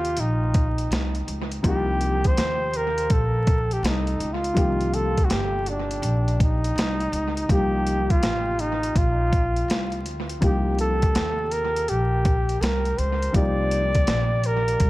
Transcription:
0.00 0.14 D#2 medium
0.00 1.59 C3 medium
0.00 1.59 F3 soft
0.00 1.60 A#3 soft
0.00 1.60 D#4 medium
0.00 0.21 F4 loud
0.00 1.61 G4 medium
0.05 closed hi-hat soft
0.17 0.87 A#1 medium
0.17 1.28 D#4 medium
0.17 closed hi-hat medium
0.54 kick medium
0.54 closed hi-hat medium
0.78 closed hi-hat soft
0.91 1.25 C2 medium
0.91 snare loud
0.91 closed hi-hat medium
1.15 closed hi-hat soft
1.27 1.62 C#2 medium
1.27 closed hi-hat medium
1.52 closed hi-hat medium
1.63 2.33 C2 loud
1.63 4.52 C3 medium
1.63 4.52 F3 medium
1.63 4.53 A#3 medium
1.63 4.53 D#4 medium
1.63 4.54 G4 medium
1.63 2.28 G4 loud
1.63 kick loud
1.63 closed hi-hat medium
2.01 closed hi-hat medium
2.24 2.78 C5 loud
2.24 kick medium
2.24 closed hi-hat medium
2.37 3.07 D#2 medium
2.37 snare loud
2.37 closed hi-hat loud
2.73 3.14 A#4 loud
2.73 closed hi-hat medium
2.98 closed hi-hat medium
3.10 3.80 A#1 medium
3.10 3.74 A4 medium
3.10 kick loud
3.10 closed hi-hat medium
3.47 kick medium
3.47 closed hi-hat medium
3.71 3.87 G4 medium
3.71 closed hi-hat soft
3.83 4.18 C2 medium
3.83 4.34 D#4 medium
3.83 snare loud
3.83 closed hi-hat medium
4.07 closed hi-hat soft
4.20 4.55 C#2 medium
4.20 closed hi-hat medium
4.33 4.96 F4 medium
4.44 closed hi-hat soft
4.54 5.26 C2 loud
4.54 7.44 C3 medium
4.54 7.45 D#3 medium
4.54 7.44 F3 medium
4.54 7.45 A#3 medium
4.54 7.46 G4 medium
4.54 kick loud
4.54 closed hi-hat medium
4.81 closed hi-hat soft
4.94 5.26 A4 medium
4.94 closed hi-hat medium
5.17 kick medium
5.17 closed hi-hat medium
5.25 5.32 F#4 medium
5.30 5.99 G1 medium
5.30 5.70 G4 medium
5.30 snare loud
5.30 closed hi-hat medium
5.66 6.41 D4 medium
5.66 closed hi-hat medium
5.91 closed hi-hat medium
6.02 6.72 A#1 medium
6.02 closed hi-hat medium
6.28 closed hi-hat soft
6.40 7.47 D#4 medium
6.40 kick medium
6.40 closed hi-hat medium
6.64 closed hi-hat soft
6.75 7.10 C2 medium
6.75 snare loud
6.75 closed hi-hat medium
7.00 closed hi-hat soft
7.12 7.47 C#2 medium
7.12 closed hi-hat medium
7.37 closed hi-hat medium
7.48 8.22 C2 loud
7.48 10.37 C3 medium
7.48 10.38 F3 soft
7.48 10.38 A#3 medium
7.48 10.39 D#4 medium
7.48 8.12 G4 loud
7.48 10.39 G4 medium
7.48 kick loud
7.48 closed hi-hat medium
7.87 closed hi-hat medium
8.10 8.62 F4 loud
8.10 kick medium
8.10 closed hi-hat medium
8.22 8.91 A1 medium
8.22 snare loud
8.22 closed hi-hat medium
8.59 8.99 D#4 medium
8.59 closed hi-hat medium
8.83 closed hi-hat soft
8.96 9.65 A#1 medium
8.96 10.06 F4 medium
8.96 kick medium
8.96 closed hi-hat medium
9.33 kick medium
9.33 closed hi-hat medium
9.56 closed hi-hat soft
9.68 10.05 C2 medium
9.68 snare loud
9.68 closed hi-hat medium
9.92 closed hi-hat soft
10.05 10.40 D2 medium
10.05 closed hi-hat medium
10.29 closed hi-hat soft
10.41 11.11 C2 loud
10.41 13.30 C3 medium
10.41 13.30 F3 medium
10.41 13.31 A#3 medium
10.41 13.31 D#4 medium
10.41 10.77 G4 medium
10.41 13.31 G4 medium
10.41 kick loud
10.41 closed hi-hat medium
10.79 11.54 A4 loud
10.79 closed hi-hat medium
11.02 kick medium
11.02 closed hi-hat medium
11.15 11.84 D#2 medium
11.15 snare loud
11.15 closed hi-hat medium
11.51 11.90 A#4 loud
11.51 closed hi-hat medium
11.76 closed hi-hat medium
11.88 12.58 A#1 medium
11.88 12.62 G4 medium
11.88 closed hi-hat medium
12.25 kick loud
12.25 closed hi-hat medium
12.49 closed hi-hat soft
12.61 12.96 C2 medium
12.61 13.00 A#4 medium
12.61 snare loud
12.61 closed hi-hat medium
12.85 closed hi-hat soft
12.98 13.33 C#2 medium
12.98 13.35 C5 medium
12.98 closed hi-hat medium
13.22 closed hi-hat soft
13.32 14.04 C2 medium
13.32 14.90 C3 medium
13.32 14.90 F3 medium
13.32 14.90 A#3 medium
13.32 14.90 D#4 medium
13.32 14.90 G4 medium
13.32 14.48 D5 loud
13.32 kick loud
13.32 closed hi-hat medium
13.71 closed hi-hat medium
13.95 kick medium
13.95 closed hi-hat medium
14.07 14.77 A#1 medium
14.07 snare loud
14.07 closed hi-hat medium
14.44 14.90 A#4 loud
14.44 closed hi-hat medium
14.68 closed hi-hat medium
14.80 14.90 C2 medium
14.80 kick medium
14.80 closed hi-hat medium

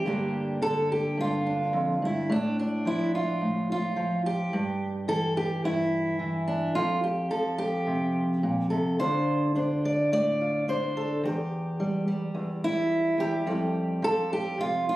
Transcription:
0.00 0.62 G4 medium
0.05 1.16 G2 medium
0.05 0.60 D3 soft
0.05 2.28 A#3 soft
0.05 1.45 D4 soft
0.62 2.30 D3 medium
0.62 0.90 A4 loud
0.92 1.19 G4 medium
1.18 1.73 G2 medium
1.18 2.03 F4 loud
1.47 2.27 D4 soft
1.73 2.02 F2 medium
2.02 2.30 G2 medium
2.02 2.32 E4 medium
2.30 3.40 A2 medium
2.30 2.58 D4 loud
2.59 3.43 D4 medium
2.85 3.95 F3 medium
2.85 3.15 E4 loud
3.15 3.70 F4 medium
3.41 4.53 A2 medium
3.72 4.26 F4 loud
3.96 4.49 F3 medium
4.26 5.08 G4 medium
4.53 5.63 G2 medium
5.08 6.18 E3 medium
5.08 5.36 A4 loud
5.37 5.65 G4 medium
5.64 6.72 G2 medium
5.64 6.75 E4 loud
6.19 6.72 E3 medium
6.48 6.76 D4 medium
6.75 8.96 F2 medium
6.75 7.03 F4 loud
7.04 7.30 G4 medium
7.31 8.96 F3 medium
7.31 7.58 A4 loud
7.58 8.70 G4 medium
7.87 8.43 C3 medium
8.43 8.71 A#2 medium
8.70 8.99 C3 medium
8.70 8.99 A4 medium
8.99 11.23 D3 medium
8.99 9.54 D4 medium
8.99 10.40 F4 soft
8.99 9.55 C5 loud
9.55 10.67 D4 medium
9.55 9.85 C5 medium
9.85 10.12 D5 medium
10.12 11.24 A2 medium
10.12 10.68 D5 loud
10.41 10.96 F4 soft
10.68 11.20 D4 medium
10.68 11.24 C5 loud
10.97 11.24 A4 medium
11.24 12.33 E2 medium
11.24 12.91 G4 medium
11.80 12.07 G3 medium
12.08 13.47 G3 medium
12.35 13.17 E2 medium
12.64 13.47 E4 loud
13.18 13.46 E2 medium
13.18 14.32 G4 loud
13.47 14.95 F2 medium
13.47 14.95 G3 medium
14.02 14.95 F3 medium
14.02 14.31 A4 loud
14.33 14.59 G4 loud
14.58 14.95 C3 medium
14.58 14.87 F4 loud
14.89 14.95 F4 loud

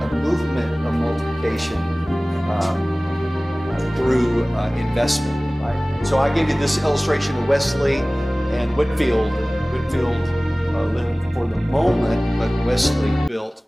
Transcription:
0.00 0.13 A#2 soft
0.00 0.10 F3 medium
0.00 0.08 A#3 medium
0.00 0.10 A#3 soft
0.00 0.11 D4 soft
0.00 0.12 F4 soft
0.00 0.11 G#4 medium
0.00 0.13 G#4 medium
0.00 0.14 C5 medium
0.08 1.71 D#2 medium
0.08 2.04 D#3 soft
0.08 1.06 D#3 medium
0.08 2.02 A#3 medium
0.08 2.04 A#3 soft
0.08 2.04 D4 soft
0.08 2.04 G4 medium
0.12 0.78 D4 medium
0.12 0.77 G4 medium
0.12 2.06 G4 medium
0.12 0.73 A#4 medium
0.12 0.78 A#4 medium
0.78 1.72 A#3 medium
0.78 1.72 D4 medium
0.78 1.74 G4 medium
0.78 1.72 G4 medium
1.74 2.05 E2 medium
1.74 2.09 G4 medium
1.74 2.06 G4 medium
2.05 3.67 F2 medium
2.05 4.00 D#3 soft
2.05 2.13 G#3 soft
2.05 2.40 F4 medium
2.09 4.01 D#3 soft
2.09 4.01 F3 medium
2.09 4.02 G3 soft
2.09 3.03 A3 medium
2.09 2.74 C4 medium
2.09 4.01 F4 soft
2.09 2.74 F4 medium
2.09 4.01 G4 medium
2.09 4.03 G4 medium
2.42 2.72 F4 medium
2.74 3.69 C4 medium
2.74 3.69 D#4 medium
2.74 3.72 G4 medium
2.74 3.73 G4 medium
3.70 4.02 A1 medium
3.70 4.67 D4 medium
3.70 4.67 F4 medium
3.70 4.42 A#4 medium
3.70 4.71 A#4 medium
4.03 4.98 A#1 medium
4.03 4.99 A#2 soft
4.03 5.03 D3 soft
4.03 5.02 A#3 soft
4.03 5.03 A#3 soft
4.03 5.00 C4 soft
4.03 5.02 C4 soft
4.03 5.01 D4 soft
4.03 4.12 G#4 soft
4.03 5.03 C5 medium
4.13 5.07 A5 medium
4.71 5.65 C4 medium
4.71 5.65 F#4 medium
4.71 5.65 A4 medium
5.01 5.64 D2 medium
5.01 5.97 D3 soft
5.01 6.01 F#3 medium
5.01 6.00 C4 soft
5.01 6.01 C4 soft
5.01 6.01 D4 soft
5.01 6.01 F#4 soft
5.01 6.01 A4 medium
5.01 6.02 A4 medium
5.68 5.98 F#1 medium
5.68 6.04 A4 medium
5.68 6.00 A4 medium
5.98 7.60 G1 medium
5.98 6.95 G2 soft
5.98 7.91 A#3 soft
5.98 7.93 A#3 soft
5.98 7.93 F4 soft
6.02 7.93 G3 medium
6.02 6.67 D4 medium
6.02 6.96 F4 medium
6.02 7.93 G4 medium
6.02 7.94 G4 soft
6.02 6.36 A#4 medium
6.02 6.67 A#4 medium
6.06 7.95 A5 medium
6.35 6.69 A4 medium
6.67 7.61 A#3 medium
6.67 7.61 D4 medium
6.67 7.34 G4 medium
6.67 7.65 G4 medium
7.32 7.67 A4 medium
7.64 7.94 B1 medium
7.64 7.94 A#4 medium
7.64 7.98 A#4 medium
7.92 9.88 D#4 medium
7.92 8.00 B4 medium
7.92 9.86 D5 medium
7.96 9.56 C2 medium
7.96 8.90 C3 medium
7.96 8.04 D3 soft
7.96 9.89 A#3 soft
7.96 8.91 D#4 medium
7.96 8.91 F4 medium
7.96 9.89 F4 soft
7.96 9.90 F4 medium
7.96 9.90 A#4 medium
7.96 8.91 C5 medium
7.96 8.69 C5 medium
7.96 9.90 D5 soft
8.05 9.92 D#3 medium
8.88 8.98 B4 medium
8.96 9.89 D#4 medium
8.96 9.89 F4 medium
8.96 9.97 C5 medium
8.96 9.89 C5 medium
9.60 9.90 E1 medium
9.88 11.51 F1 medium
9.88 11.82 C4 medium
9.88 11.84 C4 soft
9.88 11.83 D#4 soft
9.93 11.84 D#3 medium
9.93 11.84 A#3 soft
9.93 11.19 D#4 medium
9.93 11.84 F4 soft
9.93 11.84 F4 medium
9.93 11.24 A#4 medium
9.93 11.86 A#4 medium
11.55 11.85 A1 medium
11.85 12.81 A#1 loud
11.85 12.81 A#2 medium
11.85 12.84 A#3 medium
11.85 12.85 A#3 medium
11.85 12.82 D4 medium
11.85 12.84 D4 medium
11.85 11.93 D#4 medium
11.85 12.85 F4 medium
11.85 12.85 A#4 medium
11.85 12.86 D5 medium
11.89 12.82 A#3 medium
11.89 12.82 D4 medium
11.89 12.88 F4 medium
11.89 12.82 G4 medium
12.82 13.28 D2 medium
12.82 13.28 D3 medium
12.82 13.28 F#3 medium
12.82 13.28 A3 medium
12.82 13.28 C4 medium
12.82 13.28 D4 medium
12.82 13.28 F#4 medium
12.82 13.28 A4 medium
12.82 13.28 C5 medium
12.87 13.28 A3 medium
12.87 13.28 C4 medium
12.87 13.28 F#4 medium

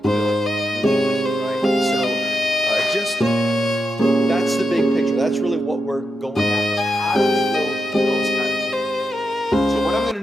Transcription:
0.04 3.16 G#2 medium
0.04 0.47 C5 medium
0.46 0.84 D#5 medium
0.83 1.60 C3 soft
0.83 1.60 G#3 soft
0.83 1.60 G4 soft
0.83 1.26 C#5 medium
1.25 1.65 C5 medium
1.62 2.39 G#3 soft
1.62 2.39 C4 soft
1.62 2.39 G4 soft
1.62 2.05 F5 medium
2.03 3.21 D#5 medium
3.20 6.32 A#2 soft
3.20 3.97 C#5 medium
3.99 4.76 A#3 soft
3.99 4.76 C#4 soft
3.99 4.76 G#4 soft
3.99 5.15 C#5 medium
4.78 5.54 A#3 soft
4.78 5.55 C#4 soft
4.78 5.55 G#4 soft
6.36 9.48 G#2 soft
6.36 6.78 D#5 medium
6.77 7.17 G#5 medium
7.15 7.91 G#3 soft
7.15 7.92 C4 soft
7.15 7.92 G4 soft
7.15 7.56 G5 medium
7.55 7.93 D#5 medium
7.94 8.70 G#3 soft
7.94 8.71 C4 soft
7.94 8.71 G4 soft
7.94 8.74 D#5 medium
8.72 9.14 C5 medium
9.13 9.54 A#4 medium
9.52 10.11 C#2 medium
9.52 10.11 C5 medium

